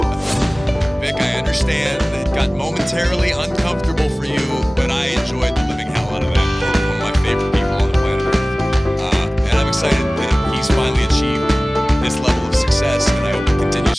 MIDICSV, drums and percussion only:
0, 0, Header, 1, 2, 480
1, 0, Start_track
1, 0, Key_signature, 1, "major"
1, 0, Tempo, 395517
1, 30, Time_signature, 4, 2, 24, 8
1, 16920, End_track
2, 0, Start_track
2, 0, Title_t, "Drums"
2, 30, Note_on_c, 9, 36, 105
2, 32, Note_on_c, 9, 42, 76
2, 44, Note_on_c, 9, 54, 67
2, 152, Note_off_c, 9, 36, 0
2, 153, Note_off_c, 9, 42, 0
2, 166, Note_off_c, 9, 54, 0
2, 334, Note_on_c, 9, 42, 64
2, 350, Note_on_c, 9, 54, 46
2, 455, Note_off_c, 9, 42, 0
2, 471, Note_off_c, 9, 54, 0
2, 509, Note_on_c, 9, 36, 88
2, 509, Note_on_c, 9, 38, 95
2, 514, Note_on_c, 9, 39, 82
2, 514, Note_on_c, 9, 54, 88
2, 515, Note_on_c, 9, 42, 92
2, 630, Note_off_c, 9, 36, 0
2, 631, Note_off_c, 9, 38, 0
2, 635, Note_off_c, 9, 39, 0
2, 635, Note_off_c, 9, 54, 0
2, 636, Note_off_c, 9, 42, 0
2, 814, Note_on_c, 9, 36, 91
2, 817, Note_on_c, 9, 42, 60
2, 827, Note_on_c, 9, 54, 57
2, 935, Note_off_c, 9, 36, 0
2, 938, Note_off_c, 9, 42, 0
2, 948, Note_off_c, 9, 54, 0
2, 977, Note_on_c, 9, 42, 78
2, 990, Note_on_c, 9, 36, 99
2, 994, Note_on_c, 9, 39, 67
2, 994, Note_on_c, 9, 54, 67
2, 1098, Note_off_c, 9, 42, 0
2, 1111, Note_off_c, 9, 36, 0
2, 1116, Note_off_c, 9, 39, 0
2, 1116, Note_off_c, 9, 54, 0
2, 1289, Note_on_c, 9, 54, 45
2, 1298, Note_on_c, 9, 42, 78
2, 1410, Note_off_c, 9, 54, 0
2, 1419, Note_off_c, 9, 42, 0
2, 1460, Note_on_c, 9, 38, 111
2, 1463, Note_on_c, 9, 42, 96
2, 1476, Note_on_c, 9, 39, 83
2, 1476, Note_on_c, 9, 54, 84
2, 1581, Note_off_c, 9, 38, 0
2, 1584, Note_off_c, 9, 42, 0
2, 1597, Note_off_c, 9, 39, 0
2, 1597, Note_off_c, 9, 54, 0
2, 1769, Note_on_c, 9, 42, 72
2, 1776, Note_on_c, 9, 36, 83
2, 1785, Note_on_c, 9, 54, 53
2, 1864, Note_on_c, 9, 38, 32
2, 1891, Note_off_c, 9, 42, 0
2, 1897, Note_off_c, 9, 36, 0
2, 1906, Note_off_c, 9, 54, 0
2, 1950, Note_on_c, 9, 42, 73
2, 1952, Note_on_c, 9, 36, 112
2, 1962, Note_on_c, 9, 54, 64
2, 1986, Note_off_c, 9, 38, 0
2, 2072, Note_off_c, 9, 42, 0
2, 2074, Note_off_c, 9, 36, 0
2, 2083, Note_off_c, 9, 54, 0
2, 2261, Note_on_c, 9, 42, 64
2, 2269, Note_on_c, 9, 54, 47
2, 2382, Note_off_c, 9, 42, 0
2, 2391, Note_off_c, 9, 54, 0
2, 2433, Note_on_c, 9, 36, 95
2, 2433, Note_on_c, 9, 39, 82
2, 2433, Note_on_c, 9, 54, 86
2, 2437, Note_on_c, 9, 38, 94
2, 2442, Note_on_c, 9, 42, 87
2, 2554, Note_off_c, 9, 36, 0
2, 2554, Note_off_c, 9, 39, 0
2, 2554, Note_off_c, 9, 54, 0
2, 2558, Note_off_c, 9, 38, 0
2, 2563, Note_off_c, 9, 42, 0
2, 2740, Note_on_c, 9, 36, 81
2, 2746, Note_on_c, 9, 54, 57
2, 2748, Note_on_c, 9, 42, 62
2, 2861, Note_off_c, 9, 36, 0
2, 2867, Note_off_c, 9, 54, 0
2, 2869, Note_off_c, 9, 42, 0
2, 2911, Note_on_c, 9, 42, 82
2, 2916, Note_on_c, 9, 36, 98
2, 2919, Note_on_c, 9, 39, 66
2, 2919, Note_on_c, 9, 54, 66
2, 3033, Note_off_c, 9, 42, 0
2, 3037, Note_off_c, 9, 36, 0
2, 3040, Note_off_c, 9, 39, 0
2, 3040, Note_off_c, 9, 54, 0
2, 3209, Note_on_c, 9, 54, 48
2, 3224, Note_on_c, 9, 42, 75
2, 3330, Note_off_c, 9, 54, 0
2, 3345, Note_off_c, 9, 42, 0
2, 3387, Note_on_c, 9, 38, 115
2, 3390, Note_on_c, 9, 42, 91
2, 3402, Note_on_c, 9, 39, 84
2, 3402, Note_on_c, 9, 54, 83
2, 3508, Note_off_c, 9, 38, 0
2, 3512, Note_off_c, 9, 42, 0
2, 3524, Note_off_c, 9, 39, 0
2, 3524, Note_off_c, 9, 54, 0
2, 3686, Note_on_c, 9, 42, 75
2, 3694, Note_on_c, 9, 36, 91
2, 3701, Note_on_c, 9, 54, 56
2, 3783, Note_on_c, 9, 38, 31
2, 3807, Note_off_c, 9, 42, 0
2, 3815, Note_off_c, 9, 36, 0
2, 3822, Note_off_c, 9, 54, 0
2, 3867, Note_on_c, 9, 42, 75
2, 3869, Note_on_c, 9, 36, 101
2, 3877, Note_on_c, 9, 54, 66
2, 3904, Note_off_c, 9, 38, 0
2, 3988, Note_off_c, 9, 42, 0
2, 3991, Note_off_c, 9, 36, 0
2, 3999, Note_off_c, 9, 54, 0
2, 4171, Note_on_c, 9, 42, 68
2, 4188, Note_on_c, 9, 54, 48
2, 4293, Note_off_c, 9, 42, 0
2, 4309, Note_off_c, 9, 54, 0
2, 4349, Note_on_c, 9, 38, 99
2, 4349, Note_on_c, 9, 39, 86
2, 4349, Note_on_c, 9, 54, 86
2, 4350, Note_on_c, 9, 36, 88
2, 4354, Note_on_c, 9, 42, 89
2, 4470, Note_off_c, 9, 39, 0
2, 4470, Note_off_c, 9, 54, 0
2, 4471, Note_off_c, 9, 36, 0
2, 4471, Note_off_c, 9, 38, 0
2, 4476, Note_off_c, 9, 42, 0
2, 4657, Note_on_c, 9, 36, 81
2, 4661, Note_on_c, 9, 42, 59
2, 4668, Note_on_c, 9, 54, 54
2, 4779, Note_off_c, 9, 36, 0
2, 4782, Note_off_c, 9, 42, 0
2, 4789, Note_off_c, 9, 54, 0
2, 4823, Note_on_c, 9, 42, 81
2, 4832, Note_on_c, 9, 36, 99
2, 4836, Note_on_c, 9, 39, 74
2, 4836, Note_on_c, 9, 54, 70
2, 4945, Note_off_c, 9, 42, 0
2, 4954, Note_off_c, 9, 36, 0
2, 4957, Note_off_c, 9, 39, 0
2, 4957, Note_off_c, 9, 54, 0
2, 5133, Note_on_c, 9, 54, 49
2, 5143, Note_on_c, 9, 42, 71
2, 5254, Note_off_c, 9, 54, 0
2, 5264, Note_off_c, 9, 42, 0
2, 5308, Note_on_c, 9, 38, 115
2, 5311, Note_on_c, 9, 42, 96
2, 5322, Note_on_c, 9, 39, 93
2, 5322, Note_on_c, 9, 54, 83
2, 5429, Note_off_c, 9, 38, 0
2, 5432, Note_off_c, 9, 42, 0
2, 5444, Note_off_c, 9, 39, 0
2, 5444, Note_off_c, 9, 54, 0
2, 5610, Note_on_c, 9, 42, 72
2, 5617, Note_on_c, 9, 36, 87
2, 5627, Note_on_c, 9, 54, 54
2, 5732, Note_off_c, 9, 42, 0
2, 5738, Note_off_c, 9, 36, 0
2, 5749, Note_off_c, 9, 54, 0
2, 5790, Note_on_c, 9, 42, 84
2, 5791, Note_on_c, 9, 36, 109
2, 5804, Note_on_c, 9, 54, 64
2, 5911, Note_off_c, 9, 42, 0
2, 5912, Note_off_c, 9, 36, 0
2, 5925, Note_off_c, 9, 54, 0
2, 6092, Note_on_c, 9, 42, 66
2, 6112, Note_on_c, 9, 54, 47
2, 6214, Note_off_c, 9, 42, 0
2, 6233, Note_off_c, 9, 54, 0
2, 6267, Note_on_c, 9, 38, 96
2, 6270, Note_on_c, 9, 36, 88
2, 6272, Note_on_c, 9, 42, 89
2, 6280, Note_on_c, 9, 39, 84
2, 6280, Note_on_c, 9, 54, 88
2, 6388, Note_off_c, 9, 38, 0
2, 6391, Note_off_c, 9, 36, 0
2, 6394, Note_off_c, 9, 42, 0
2, 6401, Note_off_c, 9, 39, 0
2, 6401, Note_off_c, 9, 54, 0
2, 6578, Note_on_c, 9, 36, 89
2, 6581, Note_on_c, 9, 54, 55
2, 6583, Note_on_c, 9, 42, 61
2, 6699, Note_off_c, 9, 36, 0
2, 6702, Note_off_c, 9, 54, 0
2, 6704, Note_off_c, 9, 42, 0
2, 6754, Note_on_c, 9, 38, 47
2, 6755, Note_on_c, 9, 36, 94
2, 6758, Note_on_c, 9, 39, 74
2, 6758, Note_on_c, 9, 54, 66
2, 6876, Note_off_c, 9, 36, 0
2, 6876, Note_off_c, 9, 38, 0
2, 6879, Note_off_c, 9, 39, 0
2, 6879, Note_off_c, 9, 54, 0
2, 6912, Note_on_c, 9, 38, 49
2, 7033, Note_off_c, 9, 38, 0
2, 7053, Note_on_c, 9, 54, 46
2, 7148, Note_on_c, 9, 48, 68
2, 7175, Note_off_c, 9, 54, 0
2, 7232, Note_on_c, 9, 47, 78
2, 7236, Note_on_c, 9, 39, 86
2, 7236, Note_on_c, 9, 54, 86
2, 7269, Note_off_c, 9, 48, 0
2, 7353, Note_off_c, 9, 47, 0
2, 7358, Note_off_c, 9, 39, 0
2, 7358, Note_off_c, 9, 54, 0
2, 7542, Note_on_c, 9, 54, 51
2, 7544, Note_on_c, 9, 43, 90
2, 7623, Note_off_c, 9, 43, 0
2, 7623, Note_on_c, 9, 43, 77
2, 7663, Note_off_c, 9, 54, 0
2, 7709, Note_on_c, 9, 49, 102
2, 7713, Note_on_c, 9, 36, 122
2, 7727, Note_on_c, 9, 54, 74
2, 7745, Note_off_c, 9, 43, 0
2, 7830, Note_off_c, 9, 49, 0
2, 7834, Note_off_c, 9, 36, 0
2, 7848, Note_off_c, 9, 54, 0
2, 8015, Note_on_c, 9, 51, 57
2, 8031, Note_on_c, 9, 54, 55
2, 8136, Note_off_c, 9, 51, 0
2, 8152, Note_off_c, 9, 54, 0
2, 8189, Note_on_c, 9, 39, 103
2, 8189, Note_on_c, 9, 54, 95
2, 8190, Note_on_c, 9, 38, 110
2, 8192, Note_on_c, 9, 36, 100
2, 8196, Note_on_c, 9, 51, 80
2, 8310, Note_off_c, 9, 39, 0
2, 8310, Note_off_c, 9, 54, 0
2, 8312, Note_off_c, 9, 38, 0
2, 8313, Note_off_c, 9, 36, 0
2, 8317, Note_off_c, 9, 51, 0
2, 8503, Note_on_c, 9, 51, 55
2, 8505, Note_on_c, 9, 54, 63
2, 8624, Note_off_c, 9, 51, 0
2, 8627, Note_off_c, 9, 54, 0
2, 8668, Note_on_c, 9, 51, 76
2, 8677, Note_on_c, 9, 36, 114
2, 8678, Note_on_c, 9, 39, 82
2, 8678, Note_on_c, 9, 54, 84
2, 8789, Note_off_c, 9, 51, 0
2, 8798, Note_off_c, 9, 36, 0
2, 8799, Note_off_c, 9, 39, 0
2, 8799, Note_off_c, 9, 54, 0
2, 8970, Note_on_c, 9, 54, 57
2, 8987, Note_on_c, 9, 51, 69
2, 9092, Note_off_c, 9, 54, 0
2, 9108, Note_off_c, 9, 51, 0
2, 9146, Note_on_c, 9, 38, 127
2, 9149, Note_on_c, 9, 51, 83
2, 9153, Note_on_c, 9, 36, 105
2, 9161, Note_on_c, 9, 39, 96
2, 9161, Note_on_c, 9, 54, 101
2, 9267, Note_off_c, 9, 38, 0
2, 9271, Note_off_c, 9, 51, 0
2, 9274, Note_off_c, 9, 36, 0
2, 9283, Note_off_c, 9, 39, 0
2, 9283, Note_off_c, 9, 54, 0
2, 9459, Note_on_c, 9, 51, 72
2, 9462, Note_on_c, 9, 36, 98
2, 9465, Note_on_c, 9, 54, 65
2, 9580, Note_off_c, 9, 51, 0
2, 9583, Note_off_c, 9, 36, 0
2, 9586, Note_off_c, 9, 54, 0
2, 9635, Note_on_c, 9, 51, 72
2, 9637, Note_on_c, 9, 36, 122
2, 9647, Note_on_c, 9, 54, 75
2, 9757, Note_off_c, 9, 51, 0
2, 9759, Note_off_c, 9, 36, 0
2, 9768, Note_off_c, 9, 54, 0
2, 9944, Note_on_c, 9, 51, 63
2, 9949, Note_on_c, 9, 54, 54
2, 10065, Note_off_c, 9, 51, 0
2, 10071, Note_off_c, 9, 54, 0
2, 10112, Note_on_c, 9, 39, 100
2, 10112, Note_on_c, 9, 54, 98
2, 10118, Note_on_c, 9, 36, 105
2, 10118, Note_on_c, 9, 38, 110
2, 10123, Note_on_c, 9, 51, 78
2, 10233, Note_off_c, 9, 39, 0
2, 10233, Note_off_c, 9, 54, 0
2, 10239, Note_off_c, 9, 36, 0
2, 10239, Note_off_c, 9, 38, 0
2, 10244, Note_off_c, 9, 51, 0
2, 10426, Note_on_c, 9, 54, 65
2, 10429, Note_on_c, 9, 51, 60
2, 10547, Note_off_c, 9, 54, 0
2, 10551, Note_off_c, 9, 51, 0
2, 10592, Note_on_c, 9, 51, 74
2, 10601, Note_on_c, 9, 36, 110
2, 10601, Note_on_c, 9, 39, 84
2, 10601, Note_on_c, 9, 54, 80
2, 10713, Note_off_c, 9, 51, 0
2, 10722, Note_off_c, 9, 36, 0
2, 10722, Note_off_c, 9, 39, 0
2, 10722, Note_off_c, 9, 54, 0
2, 10885, Note_on_c, 9, 54, 53
2, 10907, Note_on_c, 9, 51, 73
2, 11006, Note_off_c, 9, 54, 0
2, 11029, Note_off_c, 9, 51, 0
2, 11074, Note_on_c, 9, 38, 125
2, 11075, Note_on_c, 9, 36, 100
2, 11077, Note_on_c, 9, 39, 104
2, 11077, Note_on_c, 9, 51, 83
2, 11077, Note_on_c, 9, 54, 95
2, 11195, Note_off_c, 9, 38, 0
2, 11197, Note_off_c, 9, 36, 0
2, 11198, Note_off_c, 9, 39, 0
2, 11198, Note_off_c, 9, 51, 0
2, 11198, Note_off_c, 9, 54, 0
2, 11376, Note_on_c, 9, 51, 72
2, 11382, Note_on_c, 9, 36, 97
2, 11387, Note_on_c, 9, 54, 61
2, 11388, Note_on_c, 9, 38, 40
2, 11469, Note_off_c, 9, 38, 0
2, 11469, Note_on_c, 9, 38, 34
2, 11497, Note_off_c, 9, 51, 0
2, 11504, Note_off_c, 9, 36, 0
2, 11508, Note_off_c, 9, 54, 0
2, 11554, Note_on_c, 9, 51, 76
2, 11557, Note_on_c, 9, 36, 123
2, 11561, Note_on_c, 9, 54, 71
2, 11590, Note_off_c, 9, 38, 0
2, 11675, Note_off_c, 9, 51, 0
2, 11678, Note_off_c, 9, 36, 0
2, 11682, Note_off_c, 9, 54, 0
2, 11857, Note_on_c, 9, 51, 59
2, 11870, Note_on_c, 9, 54, 53
2, 11979, Note_off_c, 9, 51, 0
2, 11991, Note_off_c, 9, 54, 0
2, 12034, Note_on_c, 9, 36, 91
2, 12034, Note_on_c, 9, 38, 106
2, 12035, Note_on_c, 9, 39, 95
2, 12035, Note_on_c, 9, 54, 98
2, 12039, Note_on_c, 9, 51, 81
2, 12155, Note_off_c, 9, 36, 0
2, 12155, Note_off_c, 9, 38, 0
2, 12156, Note_off_c, 9, 39, 0
2, 12156, Note_off_c, 9, 54, 0
2, 12161, Note_off_c, 9, 51, 0
2, 12342, Note_on_c, 9, 51, 59
2, 12349, Note_on_c, 9, 54, 62
2, 12464, Note_off_c, 9, 51, 0
2, 12470, Note_off_c, 9, 54, 0
2, 12505, Note_on_c, 9, 51, 76
2, 12514, Note_on_c, 9, 36, 107
2, 12517, Note_on_c, 9, 39, 83
2, 12517, Note_on_c, 9, 54, 77
2, 12626, Note_off_c, 9, 51, 0
2, 12635, Note_off_c, 9, 36, 0
2, 12639, Note_off_c, 9, 39, 0
2, 12639, Note_off_c, 9, 54, 0
2, 12812, Note_on_c, 9, 54, 54
2, 12816, Note_on_c, 9, 51, 68
2, 12933, Note_off_c, 9, 54, 0
2, 12937, Note_off_c, 9, 51, 0
2, 12980, Note_on_c, 9, 38, 127
2, 12983, Note_on_c, 9, 51, 84
2, 12987, Note_on_c, 9, 36, 102
2, 13003, Note_on_c, 9, 39, 91
2, 13003, Note_on_c, 9, 54, 102
2, 13101, Note_off_c, 9, 38, 0
2, 13105, Note_off_c, 9, 51, 0
2, 13109, Note_off_c, 9, 36, 0
2, 13125, Note_off_c, 9, 39, 0
2, 13125, Note_off_c, 9, 54, 0
2, 13285, Note_on_c, 9, 51, 69
2, 13296, Note_on_c, 9, 36, 103
2, 13307, Note_on_c, 9, 54, 59
2, 13387, Note_on_c, 9, 38, 37
2, 13406, Note_off_c, 9, 51, 0
2, 13418, Note_off_c, 9, 36, 0
2, 13429, Note_off_c, 9, 54, 0
2, 13470, Note_on_c, 9, 51, 73
2, 13472, Note_on_c, 9, 36, 121
2, 13480, Note_on_c, 9, 54, 76
2, 13508, Note_off_c, 9, 38, 0
2, 13592, Note_off_c, 9, 51, 0
2, 13594, Note_off_c, 9, 36, 0
2, 13602, Note_off_c, 9, 54, 0
2, 13774, Note_on_c, 9, 51, 61
2, 13790, Note_on_c, 9, 54, 55
2, 13895, Note_off_c, 9, 51, 0
2, 13911, Note_off_c, 9, 54, 0
2, 13950, Note_on_c, 9, 36, 96
2, 13950, Note_on_c, 9, 38, 110
2, 13955, Note_on_c, 9, 51, 81
2, 13956, Note_on_c, 9, 39, 106
2, 13956, Note_on_c, 9, 54, 99
2, 14071, Note_off_c, 9, 38, 0
2, 14072, Note_off_c, 9, 36, 0
2, 14077, Note_off_c, 9, 39, 0
2, 14077, Note_off_c, 9, 51, 0
2, 14077, Note_off_c, 9, 54, 0
2, 14261, Note_on_c, 9, 51, 56
2, 14265, Note_on_c, 9, 54, 63
2, 14382, Note_off_c, 9, 51, 0
2, 14387, Note_off_c, 9, 54, 0
2, 14425, Note_on_c, 9, 51, 74
2, 14432, Note_on_c, 9, 36, 109
2, 14437, Note_on_c, 9, 39, 77
2, 14437, Note_on_c, 9, 54, 79
2, 14546, Note_off_c, 9, 51, 0
2, 14554, Note_off_c, 9, 36, 0
2, 14558, Note_off_c, 9, 39, 0
2, 14558, Note_off_c, 9, 54, 0
2, 14729, Note_on_c, 9, 54, 51
2, 14731, Note_on_c, 9, 51, 68
2, 14851, Note_off_c, 9, 54, 0
2, 14853, Note_off_c, 9, 51, 0
2, 14900, Note_on_c, 9, 38, 127
2, 14903, Note_on_c, 9, 51, 80
2, 14906, Note_on_c, 9, 36, 97
2, 14921, Note_on_c, 9, 39, 104
2, 14921, Note_on_c, 9, 54, 96
2, 15021, Note_off_c, 9, 38, 0
2, 15024, Note_off_c, 9, 51, 0
2, 15027, Note_off_c, 9, 36, 0
2, 15043, Note_off_c, 9, 39, 0
2, 15043, Note_off_c, 9, 54, 0
2, 15202, Note_on_c, 9, 51, 67
2, 15214, Note_on_c, 9, 36, 103
2, 15214, Note_on_c, 9, 38, 34
2, 15221, Note_on_c, 9, 54, 62
2, 15296, Note_off_c, 9, 38, 0
2, 15296, Note_on_c, 9, 38, 37
2, 15324, Note_off_c, 9, 51, 0
2, 15335, Note_off_c, 9, 36, 0
2, 15342, Note_off_c, 9, 54, 0
2, 15385, Note_on_c, 9, 51, 74
2, 15389, Note_on_c, 9, 36, 116
2, 15394, Note_on_c, 9, 54, 73
2, 15418, Note_off_c, 9, 38, 0
2, 15507, Note_off_c, 9, 51, 0
2, 15510, Note_off_c, 9, 36, 0
2, 15515, Note_off_c, 9, 54, 0
2, 15693, Note_on_c, 9, 51, 66
2, 15701, Note_on_c, 9, 54, 53
2, 15814, Note_off_c, 9, 51, 0
2, 15822, Note_off_c, 9, 54, 0
2, 15865, Note_on_c, 9, 39, 93
2, 15865, Note_on_c, 9, 54, 92
2, 15868, Note_on_c, 9, 38, 103
2, 15870, Note_on_c, 9, 36, 99
2, 15873, Note_on_c, 9, 51, 85
2, 15986, Note_off_c, 9, 39, 0
2, 15986, Note_off_c, 9, 54, 0
2, 15989, Note_off_c, 9, 38, 0
2, 15991, Note_off_c, 9, 36, 0
2, 15995, Note_off_c, 9, 51, 0
2, 16174, Note_on_c, 9, 54, 64
2, 16181, Note_on_c, 9, 51, 61
2, 16296, Note_off_c, 9, 54, 0
2, 16302, Note_off_c, 9, 51, 0
2, 16345, Note_on_c, 9, 51, 78
2, 16351, Note_on_c, 9, 36, 113
2, 16356, Note_on_c, 9, 39, 83
2, 16356, Note_on_c, 9, 54, 75
2, 16467, Note_off_c, 9, 51, 0
2, 16473, Note_off_c, 9, 36, 0
2, 16478, Note_off_c, 9, 39, 0
2, 16478, Note_off_c, 9, 54, 0
2, 16646, Note_on_c, 9, 54, 51
2, 16657, Note_on_c, 9, 51, 71
2, 16768, Note_off_c, 9, 54, 0
2, 16778, Note_off_c, 9, 51, 0
2, 16818, Note_on_c, 9, 38, 127
2, 16822, Note_on_c, 9, 51, 86
2, 16824, Note_on_c, 9, 36, 105
2, 16829, Note_on_c, 9, 39, 93
2, 16829, Note_on_c, 9, 54, 92
2, 16920, Note_off_c, 9, 36, 0
2, 16920, Note_off_c, 9, 38, 0
2, 16920, Note_off_c, 9, 39, 0
2, 16920, Note_off_c, 9, 51, 0
2, 16920, Note_off_c, 9, 54, 0
2, 16920, End_track
0, 0, End_of_file